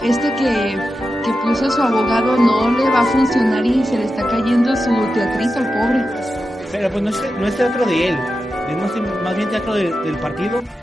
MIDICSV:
0, 0, Header, 1, 6, 480
1, 0, Start_track
1, 0, Key_signature, 1, "major"
1, 0, Tempo, 458365
1, 86, Time_signature, 3, 2, 24, 8
1, 4886, Tempo, 487805
1, 7286, Tempo, 464756
1, 10897, End_track
2, 0, Start_track
2, 0, Title_t, "Oboe"
2, 0, Program_c, 0, 68
2, 89, Note_on_c, 0, 82, 113
2, 442, Note_off_c, 0, 82, 0
2, 462, Note_on_c, 0, 81, 86
2, 562, Note_off_c, 0, 81, 0
2, 568, Note_on_c, 0, 79, 104
2, 676, Note_off_c, 0, 79, 0
2, 804, Note_on_c, 0, 81, 97
2, 913, Note_off_c, 0, 81, 0
2, 1058, Note_on_c, 0, 82, 95
2, 1296, Note_on_c, 0, 84, 115
2, 1312, Note_off_c, 0, 82, 0
2, 1522, Note_off_c, 0, 84, 0
2, 1529, Note_on_c, 0, 86, 115
2, 1634, Note_off_c, 0, 86, 0
2, 1767, Note_on_c, 0, 88, 119
2, 1995, Note_off_c, 0, 88, 0
2, 2003, Note_on_c, 0, 86, 121
2, 2470, Note_off_c, 0, 86, 0
2, 2475, Note_on_c, 0, 84, 119
2, 2717, Note_on_c, 0, 86, 116
2, 2732, Note_off_c, 0, 84, 0
2, 2952, Note_on_c, 0, 84, 127
2, 2968, Note_off_c, 0, 86, 0
2, 3199, Note_on_c, 0, 83, 112
2, 3214, Note_off_c, 0, 84, 0
2, 3445, Note_on_c, 0, 81, 111
2, 3460, Note_off_c, 0, 83, 0
2, 3682, Note_off_c, 0, 81, 0
2, 4396, Note_on_c, 0, 76, 121
2, 4636, Note_on_c, 0, 74, 92
2, 4652, Note_off_c, 0, 76, 0
2, 4878, Note_off_c, 0, 74, 0
2, 4885, Note_on_c, 0, 79, 111
2, 5110, Note_on_c, 0, 83, 98
2, 5124, Note_off_c, 0, 79, 0
2, 5358, Note_on_c, 0, 81, 94
2, 5373, Note_off_c, 0, 83, 0
2, 5589, Note_on_c, 0, 79, 89
2, 5604, Note_off_c, 0, 81, 0
2, 5836, Note_off_c, 0, 79, 0
2, 5840, Note_on_c, 0, 79, 102
2, 6329, Note_on_c, 0, 78, 78
2, 6343, Note_off_c, 0, 79, 0
2, 6811, Note_off_c, 0, 78, 0
2, 7296, Note_on_c, 0, 76, 103
2, 7403, Note_off_c, 0, 76, 0
2, 7540, Note_on_c, 0, 74, 75
2, 7773, Note_off_c, 0, 74, 0
2, 7784, Note_on_c, 0, 79, 104
2, 8031, Note_on_c, 0, 83, 94
2, 8047, Note_off_c, 0, 79, 0
2, 8265, Note_off_c, 0, 83, 0
2, 8272, Note_on_c, 0, 81, 96
2, 8496, Note_off_c, 0, 81, 0
2, 8502, Note_on_c, 0, 79, 96
2, 8610, Note_off_c, 0, 79, 0
2, 8743, Note_on_c, 0, 78, 98
2, 9115, Note_on_c, 0, 76, 75
2, 9130, Note_off_c, 0, 78, 0
2, 9227, Note_off_c, 0, 76, 0
2, 9237, Note_on_c, 0, 74, 91
2, 9930, Note_off_c, 0, 74, 0
2, 10181, Note_on_c, 0, 76, 101
2, 10287, Note_off_c, 0, 76, 0
2, 10422, Note_on_c, 0, 74, 82
2, 10650, Note_on_c, 0, 79, 104
2, 10666, Note_off_c, 0, 74, 0
2, 10897, Note_off_c, 0, 79, 0
2, 10897, End_track
3, 0, Start_track
3, 0, Title_t, "Flute"
3, 0, Program_c, 1, 73
3, 80, Note_on_c, 1, 79, 91
3, 448, Note_on_c, 1, 77, 78
3, 464, Note_off_c, 1, 79, 0
3, 562, Note_off_c, 1, 77, 0
3, 569, Note_on_c, 1, 74, 89
3, 804, Note_off_c, 1, 74, 0
3, 813, Note_on_c, 1, 77, 82
3, 876, Note_off_c, 1, 77, 0
3, 1047, Note_on_c, 1, 79, 75
3, 1110, Note_off_c, 1, 79, 0
3, 1292, Note_on_c, 1, 81, 90
3, 1522, Note_off_c, 1, 81, 0
3, 1532, Note_on_c, 1, 81, 115
3, 1595, Note_off_c, 1, 81, 0
3, 1767, Note_on_c, 1, 84, 94
3, 1830, Note_off_c, 1, 84, 0
3, 2008, Note_on_c, 1, 81, 96
3, 2472, Note_off_c, 1, 81, 0
3, 2486, Note_on_c, 1, 81, 92
3, 2549, Note_off_c, 1, 81, 0
3, 2727, Note_on_c, 1, 83, 92
3, 2959, Note_off_c, 1, 83, 0
3, 2970, Note_on_c, 1, 81, 110
3, 3193, Note_off_c, 1, 81, 0
3, 3200, Note_on_c, 1, 79, 88
3, 3435, Note_off_c, 1, 79, 0
3, 3447, Note_on_c, 1, 78, 86
3, 3510, Note_off_c, 1, 78, 0
3, 4401, Note_on_c, 1, 72, 100
3, 4464, Note_off_c, 1, 72, 0
3, 4646, Note_on_c, 1, 71, 67
3, 4709, Note_off_c, 1, 71, 0
3, 4890, Note_on_c, 1, 74, 87
3, 5116, Note_off_c, 1, 74, 0
3, 5121, Note_on_c, 1, 79, 84
3, 5352, Note_off_c, 1, 79, 0
3, 5357, Note_on_c, 1, 78, 84
3, 5587, Note_off_c, 1, 78, 0
3, 5593, Note_on_c, 1, 76, 69
3, 5652, Note_off_c, 1, 76, 0
3, 5839, Note_on_c, 1, 76, 79
3, 6318, Note_off_c, 1, 76, 0
3, 6324, Note_on_c, 1, 74, 55
3, 6799, Note_off_c, 1, 74, 0
3, 7282, Note_on_c, 1, 86, 68
3, 7736, Note_off_c, 1, 86, 0
3, 7774, Note_on_c, 1, 86, 74
3, 8248, Note_off_c, 1, 86, 0
3, 8256, Note_on_c, 1, 86, 69
3, 8729, Note_off_c, 1, 86, 0
3, 8745, Note_on_c, 1, 86, 71
3, 9213, Note_off_c, 1, 86, 0
3, 9231, Note_on_c, 1, 86, 74
3, 10160, Note_off_c, 1, 86, 0
3, 10186, Note_on_c, 1, 86, 72
3, 10647, Note_off_c, 1, 86, 0
3, 10656, Note_on_c, 1, 86, 69
3, 10897, Note_off_c, 1, 86, 0
3, 10897, End_track
4, 0, Start_track
4, 0, Title_t, "Clarinet"
4, 0, Program_c, 2, 71
4, 90, Note_on_c, 2, 58, 69
4, 202, Note_on_c, 2, 62, 60
4, 218, Note_off_c, 2, 58, 0
4, 325, Note_on_c, 2, 58, 65
4, 341, Note_off_c, 2, 62, 0
4, 447, Note_on_c, 2, 62, 57
4, 463, Note_off_c, 2, 58, 0
4, 561, Note_off_c, 2, 62, 0
4, 567, Note_on_c, 2, 58, 68
4, 691, Note_on_c, 2, 62, 62
4, 707, Note_off_c, 2, 58, 0
4, 809, Note_on_c, 2, 58, 63
4, 824, Note_off_c, 2, 62, 0
4, 924, Note_on_c, 2, 62, 67
4, 940, Note_off_c, 2, 58, 0
4, 1046, Note_off_c, 2, 62, 0
4, 1051, Note_on_c, 2, 58, 67
4, 1170, Note_on_c, 2, 62, 64
4, 1186, Note_off_c, 2, 58, 0
4, 1289, Note_on_c, 2, 58, 68
4, 1304, Note_off_c, 2, 62, 0
4, 1407, Note_on_c, 2, 62, 61
4, 1423, Note_off_c, 2, 58, 0
4, 1522, Note_off_c, 2, 62, 0
4, 1528, Note_on_c, 2, 62, 74
4, 2000, Note_on_c, 2, 60, 85
4, 2016, Note_off_c, 2, 62, 0
4, 2239, Note_on_c, 2, 59, 81
4, 2254, Note_off_c, 2, 60, 0
4, 2475, Note_on_c, 2, 60, 81
4, 2491, Note_off_c, 2, 59, 0
4, 2818, Note_off_c, 2, 60, 0
4, 2962, Note_on_c, 2, 62, 73
4, 3431, Note_off_c, 2, 62, 0
4, 3443, Note_on_c, 2, 64, 84
4, 3550, Note_off_c, 2, 64, 0
4, 3679, Note_on_c, 2, 62, 80
4, 3786, Note_off_c, 2, 62, 0
4, 3921, Note_on_c, 2, 60, 68
4, 4406, Note_on_c, 2, 59, 76
4, 4422, Note_off_c, 2, 60, 0
4, 5842, Note_on_c, 2, 62, 59
4, 5857, Note_off_c, 2, 59, 0
4, 7054, Note_off_c, 2, 62, 0
4, 7298, Note_on_c, 2, 67, 68
4, 7745, Note_off_c, 2, 67, 0
4, 7786, Note_on_c, 2, 67, 67
4, 8254, Note_off_c, 2, 67, 0
4, 8268, Note_on_c, 2, 67, 66
4, 8754, Note_on_c, 2, 66, 67
4, 8769, Note_off_c, 2, 67, 0
4, 9227, Note_off_c, 2, 66, 0
4, 9233, Note_on_c, 2, 66, 71
4, 10161, Note_off_c, 2, 66, 0
4, 10184, Note_on_c, 2, 67, 68
4, 10646, Note_off_c, 2, 67, 0
4, 10657, Note_on_c, 2, 67, 65
4, 10897, Note_off_c, 2, 67, 0
4, 10897, End_track
5, 0, Start_track
5, 0, Title_t, "French horn"
5, 0, Program_c, 3, 60
5, 85, Note_on_c, 3, 62, 87
5, 1994, Note_on_c, 3, 66, 87
5, 2009, Note_off_c, 3, 62, 0
5, 2479, Note_on_c, 3, 69, 97
5, 2495, Note_off_c, 3, 66, 0
5, 2816, Note_off_c, 3, 69, 0
5, 2957, Note_on_c, 3, 69, 92
5, 3429, Note_off_c, 3, 69, 0
5, 3440, Note_on_c, 3, 66, 95
5, 3909, Note_off_c, 3, 66, 0
5, 3921, Note_on_c, 3, 62, 81
5, 4580, Note_off_c, 3, 62, 0
5, 4888, Note_on_c, 3, 64, 84
5, 5841, Note_on_c, 3, 62, 65
5, 5856, Note_off_c, 3, 64, 0
5, 7054, Note_off_c, 3, 62, 0
5, 7295, Note_on_c, 3, 59, 66
5, 7743, Note_off_c, 3, 59, 0
5, 7781, Note_on_c, 3, 59, 70
5, 8252, Note_off_c, 3, 59, 0
5, 8264, Note_on_c, 3, 59, 67
5, 8733, Note_off_c, 3, 59, 0
5, 8745, Note_on_c, 3, 60, 68
5, 9213, Note_off_c, 3, 60, 0
5, 9227, Note_on_c, 3, 60, 72
5, 10184, Note_on_c, 3, 59, 66
5, 10200, Note_off_c, 3, 60, 0
5, 10649, Note_off_c, 3, 59, 0
5, 10655, Note_on_c, 3, 59, 69
5, 10897, Note_off_c, 3, 59, 0
5, 10897, End_track
6, 0, Start_track
6, 0, Title_t, "Bassoon"
6, 0, Program_c, 4, 70
6, 88, Note_on_c, 4, 43, 83
6, 512, Note_off_c, 4, 43, 0
6, 574, Note_on_c, 4, 43, 77
6, 994, Note_off_c, 4, 43, 0
6, 1055, Note_on_c, 4, 43, 87
6, 1471, Note_off_c, 4, 43, 0
6, 1532, Note_on_c, 4, 42, 91
6, 2000, Note_on_c, 4, 45, 86
6, 2016, Note_off_c, 4, 42, 0
6, 2475, Note_off_c, 4, 45, 0
6, 2481, Note_on_c, 4, 43, 96
6, 2952, Note_off_c, 4, 43, 0
6, 2959, Note_on_c, 4, 42, 96
6, 3301, Note_off_c, 4, 42, 0
6, 3442, Note_on_c, 4, 43, 86
6, 3922, Note_on_c, 4, 45, 87
6, 3938, Note_off_c, 4, 43, 0
6, 4396, Note_off_c, 4, 45, 0
6, 4403, Note_on_c, 4, 43, 88
6, 4878, Note_off_c, 4, 43, 0
6, 4890, Note_on_c, 4, 42, 77
6, 5348, Note_off_c, 4, 42, 0
6, 5355, Note_on_c, 4, 40, 72
6, 5829, Note_off_c, 4, 40, 0
6, 5846, Note_on_c, 4, 38, 70
6, 6325, Note_off_c, 4, 38, 0
6, 6337, Note_on_c, 4, 42, 66
6, 6820, Note_on_c, 4, 40, 68
6, 6835, Note_off_c, 4, 42, 0
6, 7291, Note_off_c, 4, 40, 0
6, 7297, Note_on_c, 4, 43, 76
6, 8221, Note_off_c, 4, 43, 0
6, 8267, Note_on_c, 4, 47, 76
6, 8748, Note_on_c, 4, 45, 75
6, 8763, Note_off_c, 4, 47, 0
6, 10175, Note_off_c, 4, 45, 0
6, 10181, Note_on_c, 4, 43, 72
6, 10897, Note_off_c, 4, 43, 0
6, 10897, End_track
0, 0, End_of_file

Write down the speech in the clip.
este que, que puso su abogado no le va a funcionar y se le está cayendo su teatrito al pobre. Pero pues no es, no es teatro de él, es más, más bien teatro de- del partido